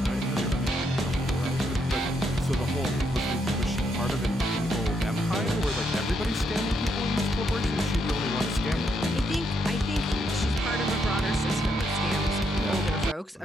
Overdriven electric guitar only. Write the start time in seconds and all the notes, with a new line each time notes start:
0.07 C3 G3
0.22 C3 G3
0.38 C3 G3
0.52 C3 G3
0.68 F2 C3 F3
0.83 F2 C3
0.99 F2 C3
1.14 F2 C3
1.29 F2 C3
1.45 F2 C3
1.60 F2 C3
1.76 F2 C3
1.92 F2 C3 F3
2.07 F2 C3
2.22 F2 C3
2.38 F2 C3
2.54 F2 C3
2.68 F2 C3
2.84 F2 C3
3.00 F2 C3
3.16 C3 G3 C4
3.31 C3 G3
3.48 C3 G3
3.63 C3 G3
3.79 C3 G3
3.94 C3 G3
4.10 C3 G3
4.25 C3 G3
4.40 A2 E3 A3
4.55 A2 E3
4.70 A2 E3
4.86 A2 E3
5.00 A2 E3
5.17 A2 E3
5.33 A2 E3
5.48 A2 E3
10.56 D2 A2 D3
11.80 G2 D3 G3
13.03 A2 E3 A3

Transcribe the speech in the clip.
I mean, you know, you're I mean, you're probably right. But but so the whole was the was she part of an evil empire where like everybody's scamming people in this corporation? Was she the only one scamming? I think I think she's part of a broader system that scams yeah. older folks, yeah.